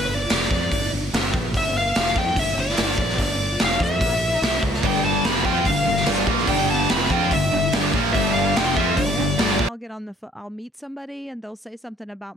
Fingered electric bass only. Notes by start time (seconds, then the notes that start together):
Already playing: G1
0.31 F1
0.51 F2
0.72 G1
0.93 G1
1.13 G1
1.34 A#1
1.55 G1
1.96 F1
2.15 F2
2.36 G1
2.57 G1
2.78 G1
2.98 A#1
3.19 G1
3.61 F1
3.80 F2
4.01 A#1
4.42 C2
4.63 C#2
4.84 G1
5.24 F1
5.46 F2
5.66 G1
5.87 G1
6.08 G1
6.27 A#1
6.48 G1
6.91 F1
7.10 F2
7.31 G1
7.53 G1
7.74 G1
7.94 A#1
8.15 G1
8.58 F1
8.77 F2
8.97 G1
9.19 G1
9.39 G1
9.60 A#1